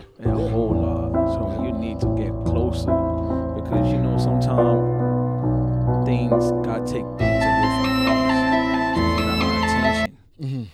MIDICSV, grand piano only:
0, 0, Header, 1, 2, 480
1, 0, Start_track
1, 0, Key_signature, 0, "minor"
1, 0, Tempo, 883652
1, 130, Time_signature, 4, 2, 24, 8
1, 1091, Tempo, 852273
1, 3011, Tempo, 882353
1, 5534, End_track
2, 0, Start_track
2, 0, Title_t, "Grand piano"
2, 0, Program_c, 0, 0
2, 139, Note_on_c, 0, 33, 36
2, 245, Control_c, 0, 64, 127
2, 379, Note_on_c, 0, 40, 28
2, 618, Note_on_c, 0, 60, 29
2, 618, Note_on_c, 0, 64, 30
2, 622, Note_on_c, 0, 76, 31
2, 762, Note_off_c, 0, 40, 0
2, 835, Note_off_c, 0, 60, 0
2, 835, Note_off_c, 0, 64, 0
2, 836, Note_off_c, 0, 76, 0
2, 862, Note_on_c, 0, 60, 29
2, 1074, Note_off_c, 0, 33, 0
2, 1099, Note_on_c, 0, 33, 37
2, 1242, Note_off_c, 0, 60, 0
2, 1343, Note_on_c, 0, 40, 31
2, 1579, Note_on_c, 0, 60, 32
2, 1580, Note_on_c, 0, 64, 34
2, 1584, Note_on_c, 0, 76, 35
2, 1725, Note_off_c, 0, 40, 0
2, 1796, Note_off_c, 0, 60, 0
2, 1796, Note_off_c, 0, 64, 0
2, 1798, Note_off_c, 0, 76, 0
2, 1819, Note_on_c, 0, 60, 35
2, 2036, Note_off_c, 0, 33, 0
2, 2055, Note_on_c, 0, 35, 46
2, 2056, Note_off_c, 0, 60, 0
2, 2064, Control_c, 0, 64, 0
2, 2145, Control_c, 0, 64, 127
2, 2292, Note_on_c, 0, 47, 38
2, 2535, Note_on_c, 0, 59, 38
2, 2537, Note_on_c, 0, 65, 35
2, 2539, Note_on_c, 0, 74, 41
2, 2676, Note_off_c, 0, 47, 0
2, 2750, Note_off_c, 0, 59, 0
2, 2752, Note_off_c, 0, 65, 0
2, 2752, Note_off_c, 0, 74, 0
2, 2774, Note_on_c, 0, 59, 36
2, 2990, Note_off_c, 0, 35, 0
2, 3017, Note_on_c, 0, 35, 42
2, 3155, Note_off_c, 0, 59, 0
2, 3258, Note_on_c, 0, 47, 38
2, 3496, Note_on_c, 0, 59, 35
2, 3500, Note_on_c, 0, 65, 33
2, 3500, Note_on_c, 0, 74, 36
2, 3642, Note_off_c, 0, 47, 0
2, 3718, Note_off_c, 0, 59, 0
2, 3720, Note_off_c, 0, 65, 0
2, 3720, Note_off_c, 0, 74, 0
2, 3738, Note_on_c, 0, 59, 28
2, 3961, Note_off_c, 0, 35, 0
2, 3982, Note_off_c, 0, 59, 0
2, 3982, Note_on_c, 0, 33, 41
2, 3990, Control_c, 0, 64, 0
2, 4089, Control_c, 0, 64, 127
2, 4219, Note_on_c, 0, 60, 33
2, 4454, Note_on_c, 0, 76, 36
2, 4603, Note_off_c, 0, 60, 0
2, 4696, Note_on_c, 0, 64, 33
2, 4841, Note_off_c, 0, 76, 0
2, 4919, Note_off_c, 0, 33, 0
2, 4938, Note_on_c, 0, 40, 35
2, 5081, Note_off_c, 0, 64, 0
2, 5180, Note_on_c, 0, 60, 33
2, 5319, Note_off_c, 0, 40, 0
2, 5410, Note_on_c, 0, 76, 37
2, 5534, Note_off_c, 0, 60, 0
2, 5534, Note_off_c, 0, 76, 0
2, 5534, End_track
0, 0, End_of_file